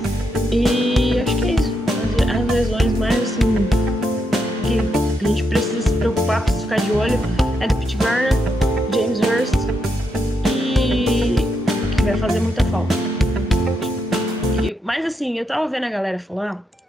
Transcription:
<<
  \new Staff \with { instrumentName = "FM electric piano" } { \time 4/4 \key g \dorian \tempo 4 = 98 <bes d' g' a'>8 <bes d' g' a'>8 <bes d' g' bes'>8 <bes d' g' bes'>8 <bes d' g' a'>8 <bes d' g' a'>8 <bes d' g' c''>8 <a c' f' a'>8~ | <a c' f' a'>8 <a c' f' g'>8 <a c' f' c''>8 <a c' f' a'>8 <a c' f' a'>8 <a c' f' c''>8 <a c' f' c''>8 <a c' f' a'>8 | <a d' f' a'>8 <a d' f' a'>8 <a d' f' a'>8 <a d' f' a'>8 <a d' f' a'>8 <a d' f' a'>8 <a d' f' g'>8 <a d' f' a'>8 | <c' e' g' a'>8 <c' e' g' a'>8 <c' e' g' c''>8 <c' e' g' a'>8 <c' e' g' a'>8 <c' e' g' c''>8 <c' e' g' a'>8 <bes d' g' a'>8~ |
<bes d' g' a'>8 <bes d' g' a'>8 <bes d' g' a'>8 <bes d' g' c''>8 <bes d' g' a'>8 <bes d' g' a'>8 <bes d' g' a'>8 <a c' f' a'>8~ | <a c' f' a'>8 <a c' f' a'>8 <a c' f' a'>8 <a c' f' a'>8 <a c' f' a'>8 <a c' f' a'>8 <a c' f' a'>8 <a c' f' a'>8 | }
  \new Staff \with { instrumentName = "Clean electric guitar" } { \time 4/4 \key g \dorian g16 r16 a16 r16 a16 r8 g16 r16 bes16 a16 r16 g16 r8 a16 | f'16 r16 a16 r16 a16 r8 g16 r16 c'16 a16 r16 g16 r8 a16 | d'16 r16 a16 r16 a16 r8 g16 r16 a16 f16 r16 g16 r8 f16 | c'16 r16 a16 r16 a16 r8 g16 r16 c'16 a16 r16 g16 r8 a16 |
g16 r16 a16 r16 a16 r8 g16 r16 bes16 a16 r16 g16 r8 a16 | f'16 r16 a16 r16 a16 r8 g16 r16 c'16 a16 r16 g16 r8 a16 | }
  \new Staff \with { instrumentName = "FM bass" } { \clef bass \time 4/4 \key g \dorian g,,8 g,,8. r16 bes,,8 a,,8 r8. g,,16 f,,16 g,,16 | f,,8 f,,8. r16 g,,8 a,,8 r4 c,8 | d,8 d,8. r16 d,8 f,8 r8. d,16 a,,16 bes,,16 | c,8 c,8. r16 a,,8 c,8 r4 g,,8 |
g,,8 g,,8. r16 bes,,8 a,,8 r8. g,,16 f,,16 g,,16 | f,8 f,8. r16 c,8 f,8 r4 c,8 | }
  \new DrumStaff \with { instrumentName = "Drums" } \drummode { \time 4/4 hh8 hh8 <hh sn>8 <hh bd>8 hh8 <hh bd>8 <hh sn>8 <hh bd>8 | hh8 <hh bd>16 hh16 <hh sn>8 <hh bd>8 <hh bd>8 hh8 <hh sn>8 hh8 | hh8 hh8 <hh sn>8 <hh bd>8 hh8 <hh bd>8 <hh sn>8 hh8 | <hh bd>8 <hh bd>16 hh16 <hh sn>8 <hh bd>8 <hh bd>8 hh8 <hh sn>16 hh16 <hh bd>8 |
hh8 hh8 <hh sn>8 <hh bd>8 hh8 <hh bd>8 <hh sn>8 <hh bd>8 | hh8 <hh bd>8 <hh sn>8 <hh bd>8 <hh bd>8 hh8 <hh sn>16 hh16 hh8 | }
>>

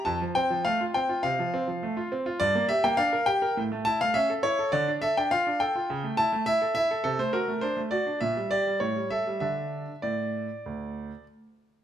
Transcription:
\new Staff \with { instrumentName = "Grand piano" } { \time 4/4 \key d \minor \tempo 4 = 103 << { a''8 g''8 f''8 g''8 f''4. r8 | d''8 e''16 g''16 f''8 g''4 a''16 f''16 e''8 cis''8 | d''8 e''16 g''16 f''8 g''4 a''8 e''8 e''8 | a'16 c''16 bes'8 c''8 d''8 e''8 d''8 cis''8 e''8 |
e''4 d''2 r4 | } \\ { f,16 f16 c'16 f16 a16 f'16 c'16 f'16 c16 f16 c'16 f16 a16 f'16 c'16 f'16 | g,16 bes16 g'16 bes16 d'16 bes'16 g'16 bes'16 a,16 a16 e'16 a16 cis'16 a'16 e'16 a'16 | d16 d'16 a'16 d'16 f'16 d'16 a'16 f'16 cis16 a16 e'16 a16 e'16 a'16 e'16 a'16 | c16 a16 fis'16 a16 d'16 a16 fis'16 d'16 bes,16 g16 g'16 g16 a,16 g16 a'16 g16 |
<d d' a'>4 a,4 d,4 r4 | } >> }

